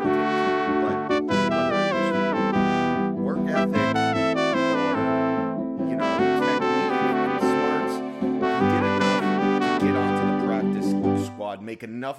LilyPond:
<<
  \new Staff \with { instrumentName = "Trumpet" } { \time 3/4 \key g \major \tempo 4 = 148 fis'2~ fis'8 d''8 | b'8 e''8 d''8 c''8 b'8 a'8 | g'4. r4 e''8 | c''8 fis''8 e''8 d''8 c''8 b'8 |
a'4. r4 e'8 | fis'8 b'8 a'8. g'16~ \tuplet 3/2 { g'8 fis'8 g'8 } | a'4. r4 fis'8 | g'8 b'8 b'8 fis'8 g'8 fis'8 |
g'2 r4 | r2. | }
  \new Staff \with { instrumentName = "Violin section" } { \time 3/4 \key g \major r2. | r2. | r2. | r2. |
r2. | <c' fis' d''>2.~ | <c' fis' d''>2. | <b g' d''>2.~ |
<b g' d''>2. | <b g' d''>8 r2 r8 | }
  \new Staff \with { instrumentName = "Trumpet" } { \time 3/4 \key g \major a2~ a8 fis'8 | e'8 g'8 g'8 e'8 e'8 c'8 | b4. r4 g'8 | e'8 a'8 a'8 fis'8 e'8 d'8 |
c'4. r4 g8 | a8 d'8 c'8. b16~ \tuplet 3/2 { b8 a8 b8 } | c'4. r4 a8 | b8 d'8 d'8 a8 b8 a8 |
b2 r4 | r2. | }
  \new Staff \with { instrumentName = "Nylon-string guitar" } { \time 3/4 \key g \major <d a d' fis'>4 <d a d' fis'>8 <a d' fis'>8 <d a d' fis'>8 <a d' fis'>8 | <e, b, e g b e'>4 <e g b e'>8 <e g b e'>8 <e g b e'>8 <e g b e'>8 | <e, b, e g b e'>4 <e g b e'>8 <e g b e'>8 <e g b e'>8 <e g b e'>8 | <a, e a c' e'>4 <e a c' e'>4 <e a c' e'>4 |
<a, e a c' e'>4 <e a c' e'>8 <a c' e'>8 <e a c' e'>8 <a c' e'>8 | <d a c' fis'>4 <d a c' fis'>8 <a fis'>8 <d a c' fis'>4 | <d a c' fis'>4 <d a c' fis'>4 <d a c' fis'>8 <a c' fis'>8 | <g, d g b d' g'>4 <g b d' g'>8 <g b d' g'>8 <g b d' g'>4 |
<g, d g b d' g'>4 <g b d' g'>8 <g b d' g'>8 <g b d' g'>8 <g b d' g'>8 | <g, d g b d' g'>8 r2 r8 | }
>>